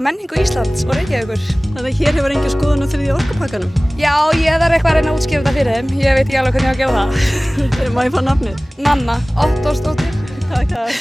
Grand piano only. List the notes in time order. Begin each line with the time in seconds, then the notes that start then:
0.36 B3 F#4 G#4 D#5
2.34 C#4 F#4 A#4 D#5
4.89 A#3 F#4 G#4 D#5
4.95 B3
6.87 C#4 F#4 A#4 D#5
9.41 B3 F#4 G#4 D#5